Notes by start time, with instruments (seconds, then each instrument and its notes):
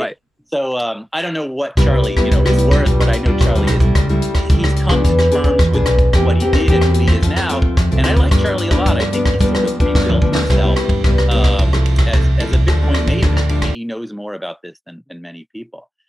1.77 fingered electric bass C2, nylon-string guitar C3 G3 B3 E4, kick, cross-stick, closed hi-hat
2.03 closed hi-hat
2.17 nylon-string guitar G3 B3 E4, kick, cross-stick
2.32 fingered electric bass C2, nylon-string guitar G2, kick, closed hi-hat
2.46 nylon-string guitar G3 B3 E4, cross-stick, closed hi-hat
2.58 closed hi-hat
2.71 nylon-string guitar G3 D4 F4, kick, cross-stick
2.86 fingered electric bass B1, nylon-string guitar B2, kick, closed hi-hat
3.01 cross-stick, closed hi-hat
3.13 closed hi-hat
3.26 nylon-string guitar G3 D4 F4, kick
3.41 fingered electric bass B1, nylon-string guitar B2, kick, cross-stick, closed hi-hat
3.55 fingered electric bass D2, nylon-string guitar G3 D4 F4, closed hi-hat
3.67 fingered electric bass B1, cross-stick, closed hi-hat
3.80 nylon-string guitar G3 A3 E4, kick, closed hi-hat
3.95 fingered electric bass C#2, nylon-string guitar C#3, kick, cross-stick, closed hi-hat
4.09 nylon-string guitar G3 A3 E4, closed hi-hat
4.22 closed hi-hat
4.35 kick, cross-stick, closed hi-hat
4.49 fingered electric bass C#2, nylon-string guitar C#3 G3 A3 E4, kick, closed hi-hat
4.64 cross-stick
4.76 closed hi-hat
4.89 nylon-string guitar B3 D4 G#4, kick, cross-stick
5.04 fingered electric bass E2, nylon-string guitar E3, kick, closed hi-hat
5.19 cross-stick, closed hi-hat
5.31 nylon-string guitar B3 D4 G#4, closed hi-hat
5.44 kick, closed hi-hat
5.59 fingered electric bass E2, nylon-string guitar B2, kick, cross-stick, closed hi-hat
5.73 fingered electric bass B1, nylon-string guitar B3 D4 G#4, closed hi-hat
5.86 fingered electric bass B1, cross-stick, closed hi-hat
5.98 kick, closed hi-hat
6.13 fingered electric bass E2, nylon-string guitar E3 A#3 C4 G4, kick, cross-stick, closed hi-hat
6.40 nylon-string guitar A#3 C4 G4, closed hi-hat
6.53 kick, cross-stick
6.68 fingered electric bass E2, nylon-string guitar E3 A#3 C4 G4, kick, closed hi-hat
6.82 cross-stick, closed hi-hat
6.94 closed hi-hat
7.08 nylon-string guitar A3 C4 F4, kick, cross-stick
7.23 fingered electric bass F2, nylon-string guitar F3, kick, closed hi-hat
7.36 cross-stick, closed hi-hat
7.49 nylon-string guitar A3 C4 F4, closed hi-hat
7.62 kick
7.77 fingered electric bass F2, nylon-string guitar C3, kick, cross-stick, closed hi-hat
7.91 fingered electric bass C2, nylon-string guitar A3 C4 F4, closed hi-hat
8.04 fingered electric bass D2, nylon-string guitar A3 C4 F4, cross-stick, closed hi-hat
8.17 kick, closed hi-hat
8.31 nylon-string guitar G2 F3 B3 D4, fingered electric bass G2, kick, cross-stick, closed hi-hat
8.45 closed hi-hat
8.58 closed hi-hat
8.71 nylon-string guitar F3 B3 D4, kick, cross-stick, closed hi-hat
8.86 fingered electric bass G2, nylon-string guitar D3, kick, closed hi-hat
9.00 cross-stick
9.12 nylon-string guitar F3 B3 D4, closed hi-hat
9.26 kick, cross-stick
9.40 nylon-string guitar G2 F3 B3 D4, fingered electric bass G3, kick, closed hi-hat
9.55 cross-stick, closed hi-hat
9.67 closed hi-hat
9.80 nylon-string guitar F3 B3 D4, kick, closed hi-hat
9.95 fingered electric bass G2, nylon-string guitar D3, kick, snare
10.09 fingered electric bass D2, mid tom
10.21 fingered electric bass D2, nylon-string guitar F3 B3 D4, kick
10.35 snare
10.49 fingered electric bass C2, nylon-string guitar C3 G3 B3 E4, kick, cross-stick, ride
10.63 nylon-string guitar G3 B3 E4
10.76 cross-stick, ride
10.88 fingered electric bass G2, kick, ride
11.04 fingered electric bass C2, nylon-string guitar G2 G3 B3 E4, kick, cross-stick, ride
11.18 cross-stick
11.31 nylon-string guitar G3 B3 E4, ride
11.44 kick, cross-stick, ride
11.58 fingered electric bass C2, nylon-string guitar C3 F3 A3 E4, kick, ride
11.73 nylon-string guitar F3 A3 E4, cross-stick
11.86 ride
11.99 kick, cross-stick, ride
12.13 fingered electric bass C2, nylon-string guitar C3 F3 A3 E4, kick, cross-stick, ride
12.40 nylon-string guitar F3 A3 E4, ride
12.52 fingered electric bass C2, kick, ride
12.68 fingered electric bass D2, nylon-string guitar D3 F3 A3 D4, kick, cross-stick, ride
12.82 nylon-string guitar F3 A3 D4
12.94 cross-stick, ride
13.06 fingered electric bass A1, kick, ride
13.22 fingered electric bass D2, nylon-string guitar A2 F3 A3 D4, kick, cross-stick, ride
13.37 cross-stick
13.49 nylon-string guitar F3 A3 D4, ride
13.62 kick, cross-stick, ride